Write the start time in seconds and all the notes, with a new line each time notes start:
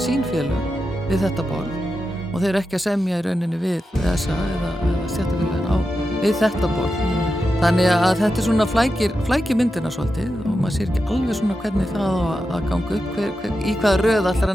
Already playing: G#1 B2 F3 B3 B4
0.06 B4 D#5 B5
0.20 D#3 G#4 B4 D#5 G#5
0.35 B4 D#5 B5
0.49 G#1 C#3 C#4 F4 C#5 A#5, taiko
0.64 A#4 F5 C#6
0.78 F4 C#5 A#5
0.92 A#4 F5 C#6
1.07 F4 C#5 A#5, taiko
1.21 A#4 F5 C#6
1.35 C#3 D#3 D#4 F4 C#5 D#5 A#5
1.49 A#4 F5 C#6
1.64 F3 F4 C#5 A#5
1.78 A#4 F5 C#6
1.93 F#3 F4 C#5 A#5
2.07 A#4 F5 C#6
3.94 D2 D3 F3 A3 D4 F4 D5, concert bass drum, taiko, crash, impact
4.23 D2 D3 F3
4.37 D3 F3 A3
4.52 F3 A3
4.81 D2 D3 F3 A3 C4 E4 C5, taiko
4.96 D3 F3 A3
5.10 D2 D3 F3, taiko low
5.24 D3 F3 A3, taiko
5.39 D2 D3 F3 A3
5.53 D3 F3, taiko low
5.67 D2 D3 F3 A3 D4 F4 A4 D5, taiko
5.96 D2 D3 F3
6.10 D3 F3 A3
6.25 F3 A3
6.54 D2 D3 F3 A3 F4 A4 F5, taiko
6.68 D3 F3 A3
6.83 D2 D3 F3 G4, taiko low
6.97 D3 F3 A3, taiko
7.11 D2 D3 F3 A3 A4
7.26 D3 F3, taiko low
7.40 A1 A2 E3 A3 E4 A4 C5 E5, taiko
7.70 A1 A2 C3 E3 B4
7.84 A2 E3 A3
7.98 E3 A3 A4
8.27 A1 A2 E3 A3 D4 F4 B4 D5, taiko
8.42 A2 E3 A3
8.56 A1 A2 C3 E3 A4, taiko low
8.71 A2 E3 A3, taiko
8.85 A1 A2 E3 A3 F4
9.00 A2 C3 E3, taiko low
9.14 A1 A2 E3 A3 C4 E4 C5, taiko
9.43 A1 A2 C3 E3
9.58 A2 E3 A3
9.73 E3 A3
10.01 A1 A2 E3 A3, taiko
10.16 A2 E3 A3
10.30 A1 A2 C3 E3
10.44 A2 E3 A3, taiko high
10.58 A1 A2 E3 A3, taiko mid
10.73 A2 C3 E3, taiko low
10.87 D2 D3 F3 A3 D4 F4 D5, taiko
11.17 D2 D3 F3 G4
11.31 D3 F3 A3
11.44 F3 A3 F4
11.74 D2 D3 F3 A3 C4 E4 A4 C5, taiko
11.89 D3 F3 A3
12.04 D2 D3 F3 G4
12.18 D3 F3 A3, taiko
12.32 D2 D3 F3 A3 F4
12.47 D3 F3
12.61 D2 D3 F3 A3 D4 F4 D5, taiko
12.90 D2 D3 F3
13.05 D3 F3 A3
13.20 F3 A3
13.48 D2 D3 F3 A3 F4 A4 F5, taiko
13.63 D3 F3 A3
13.77 D2 D3 F3 F4
13.91 D3 F3 A3, taiko
14.06 D2 D3 F3 A3 D4
14.21 D3 F3
14.34 A1 A2 E3 C4 E4 A4 E5, taiko